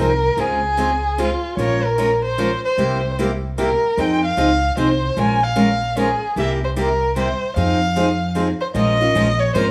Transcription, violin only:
0.00 A#4
0.39 G#4
1.20 F4
1.58 C#5
1.85 A#4
2.25 C5
2.65 C5
3.59 A#4
4.00 G5
4.26 F5
4.79 C5
5.19 G#5
5.43 F5
5.99 G#4
6.39 E5
6.64 C5
6.79 A#4
7.18 C5
7.57 F5
8.61 C5
8.75 D#5
9.39 C#5
9.54 C5

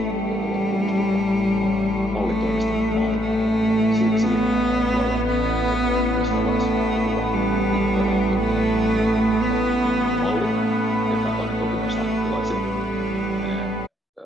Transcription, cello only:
Already playing: A3
0.10 G3
2.17 A3
3.20 A3
4.23 B3
5.28 B3
6.31 A3
7.34 G3
8.37 A3
9.42 B3
10.43 A3
11.49 A3
12.52 G3

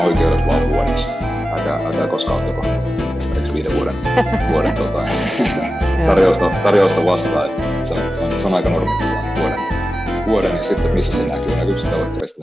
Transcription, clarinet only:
0.01 F5
0.15 G#5
0.73 F5
0.87 E5
1.08 F5
1.23 G5
1.44 F5
1.59 E5
1.80 D5
1.94 C5
2.14 D5
2.29 E5
4.05 A5
4.26 F5
4.40 G5
4.62 E5
4.76 D5
4.98 F5
5.12 E5
5.34 F5
5.46 G5
5.59 F5
5.70 G5
5.83 A5
6.05 G5
6.18 F5
6.39 A5
6.53 G5
7.09 D5
7.24 C5
7.46 D5
7.59 E5
7.82 G4
7.95 B4
8.17 D5
8.87 B5
9.00 A5
9.22 F#5
9.35 G5
9.56 B5
9.70 A5
9.93 G5
10.07 F5
10.27 E5
10.42 D#5
10.65 B4
11.69 B4
11.85 C5
12.06 E4

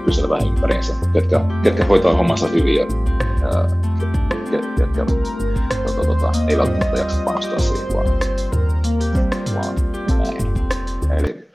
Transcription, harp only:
Already playing: G3 A#3 F4 G4
0.08 C4
0.56 C4
1.33 A3
1.50 G4
1.65 G3
1.81 F4
1.96 C4
2.44 G4
2.58 C4
3.06 C4
3.83 A3
4.00 G4
4.14 D4
4.31 G4
4.46 C4
4.62 G4
4.94 A3
5.08 C4
5.56 C4
6.33 A#3
6.50 G4
6.64 G3
6.81 F4
6.95 C4
7.43 G4
7.58 C4
8.06 C4
8.83 A#3
9.00 G4
9.15 G3
9.31 F4
9.46 C4
9.94 G4
10.08 C4
10.56 C4

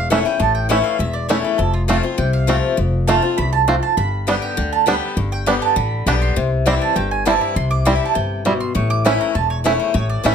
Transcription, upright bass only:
Already playing: E1
0.40 A1
0.99 E1
1.59 F1
2.18 C2
2.78 F1
3.38 C2
3.97 G1
4.58 D2
5.17 G1
5.76 A1
6.06 B1
6.37 C2
6.96 G1
7.56 C2
8.16 G1
8.75 A1
9.35 E1
9.94 A1
10.25 A1

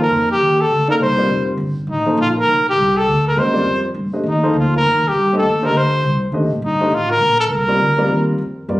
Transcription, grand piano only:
Already playing: F3 A#3 D#4 A4 C5
0.88 A#3 D#4 A4 D5 F5
1.17 G3 C4 F4 A#4 D5
2.06 F3 A#3 D#4 A4 C5
3.36 G#3 C#4 F#4 B4 D#5
3.53 G3 C4 F4 A#4 D5
4.13 A3 D4 G4 C5 D#5
4.43 F3 A#3 D#4 A4 C5
5.32 A3 D4 G4 C5 D#5
5.62 D3 A3 G4 C5 D#5
6.33 A3 D4 G4 C5 D#5
6.80 A3 D4 G4 C5 D#5
7.68 G3 C4 F4 A#4 D5
7.98 G3 C4 F4 A#4 D5
8.68 G3 C4 F4 A#4 D5

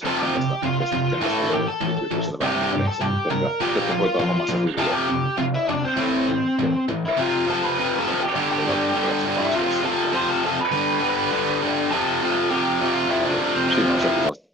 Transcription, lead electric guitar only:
0.06 A4 A5
0.18 G4 G5
0.64 F4 F5
0.80 F4 F5
1.23 A4 A5
1.53 G4 G5
1.67 A4 A5
2.43 G4 G5
2.63 G4 G5
2.87 A4 A5
3.01 G4 G5
3.30 A#4 A#5
3.62 G4 G5
3.92 F4 F5
4.20 F4 F5
4.79 A4 A5
4.92 G4 G5
5.38 F4 F5
5.54 E4 E5
5.68 D4 D5
5.84 C4 C5
7.05 E4 E5
7.20 F4 F5
7.50 A4 A5
7.62 B4 B5
8.00 A4 A5
8.24 G4 G5
8.52 G4 G5
9.40 E4 E5
9.54 F4 F5
9.84 A4 A5
10.13 C5 C6
10.29 A4 A5
10.46 A4 A5
10.61 B4 B5
11.91 A4 A5
12.50 G4 G5
12.94 F4 F5
13.11 E4 E5
13.25 D4 D5
13.55 C4 C5
14.00 E4 E5

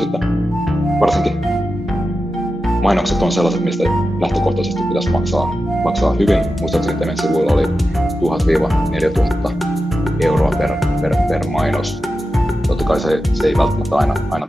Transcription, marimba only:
Already playing: F3 D4 E4
0.21 F3 D4 E4
0.67 F3 D4 E4
1.12 F3 D4 E4
1.43 G3 A#3 F4
1.88 G3 A#3 F4
2.34 G3 A#3 F4
2.64 G3 A#3 F4
3.09 G3 A#3 F4
3.55 G3 A#3 F4
3.85 G3 A#3 F4
4.31 G3 A#3 F4
4.76 G3 A#3 F4
5.06 G3 A#3 F4
5.52 G3 A#3 F4
5.97 G3 A#3 F4
6.27 F3 D4 E4
6.73 F3 D4 E4
7.19 F3 D4 E4
7.49 F3 D4 E4
7.94 F3 D4 E4
8.39 F3 D4 E4
8.70 F3 D4 E4
9.15 F3 D4 E4
9.61 F3 D4 E4
9.91 F3 D4 E4
10.36 F3 D4 E4
10.82 F3 D4 E4
11.12 G3 A#3 F4
11.58 G3 A#3 F4
12.03 G3 A#3 F4
12.34 G3 A#3 F4
12.79 G3 A#3 F4
13.25 G3 A#3 F4
13.55 G3 A#3 F4
14.00 G3 A#3 F4

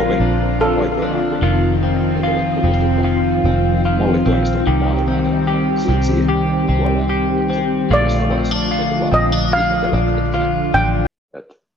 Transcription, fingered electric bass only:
Already playing: A#1
0.19 A#1
1.41 F1
2.63 F1
3.44 F1
4.26 A#1
4.67 C2
5.88 C2
6.68 C2
7.90 A#1
9.12 A#1
9.92 A#1
10.74 A1

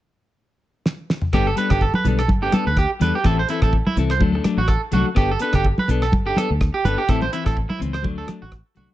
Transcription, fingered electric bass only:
1.34 G1
1.71 G1
2.05 B1
2.29 G1
2.66 D2
3.01 E2
3.25 A1
3.62 A1
3.96 C2
4.20 D2
4.57 A1
4.93 C2
5.16 G1
5.54 G1
5.89 B1
6.13 G1
6.50 D2
6.84 G1
7.09 A1
7.46 A1
7.81 C#2
8.05 D2
8.42 A1
8.77 C2

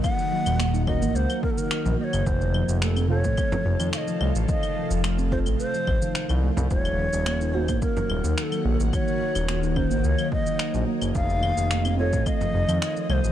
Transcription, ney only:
0.03 F#5
0.88 D#5
1.16 C5
1.43 A#4
1.51 A4
1.58 A#4
1.99 D#5
2.04 C#5
2.26 C5
2.82 A4
3.10 C#5
3.94 D#5 F5
4.49 D#5
5.32 C5
5.59 C5
6.71 C#5
7.54 C5
7.82 A#4
8.38 A#4
8.43 A4
8.93 C#5
9.76 C5
10.05 C#5
10.33 D#5
11.16 F5
11.99 C#5
12.26 D#5
13.10 C5 C#5

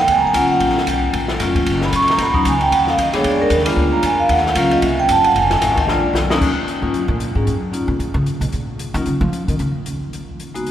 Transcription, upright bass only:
0.07 D#2
0.16 C#2
0.25 A#1
0.33 C#2
0.48 muted upright bass stroke
0.60 A#1
0.87 B1
1.13 A#1
1.40 F1
1.66 F#1
1.92 A#1
2.08 muted upright bass stroke
2.18 B1
2.45 C#2
2.72 D#2
2.98 D#2
3.13 muted upright bass stroke
3.24 F2
3.50 D#2
3.76 D2
4.03 F2
4.29 D#2
4.55 C#2
4.82 C2
5.08 G1
5.35 F1
5.61 G#1
5.87 A#1
6.13 B1
6.82 G#2
6.94 F#2
7.08 A#2
7.35 G#2
7.47 F#2
7.88 B2
7.99 A#2
8.14 C#3
8.41 B2
8.53 A#2
8.94 D#3
9.06 C#3
9.21 F3
9.48 D#3
9.60 C#3

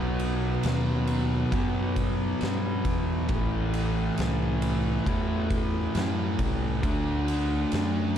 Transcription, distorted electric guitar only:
Already playing: B2 F#3 B3
1.52 B2 F#3 B3
3.29 A2 E3 A3
5.06 A2 E3 A3
6.83 D3 A3 D4

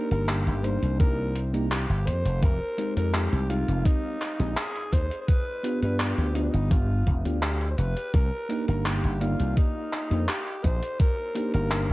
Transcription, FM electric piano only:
Already playing: A#3 D4 D#4 G4
0.63 A#3 D4 D#4 G4
1.53 A#3 D4 D#4 G4
2.78 G#3 C4 D#4 G4
3.49 G#3 C4 D#4 G4
4.39 G#3 C4 D#4 G4
5.63 B3 D4 F4 G4
6.35 B3 D4 F4 G4
7.24 B3 D4 F4 G4
8.49 A#3 D4 D#4 G4
9.20 A#3 D#4 G4 D5
10.10 A#3 D4 D#4 G4
11.35 A#3 D4 D#4 G4

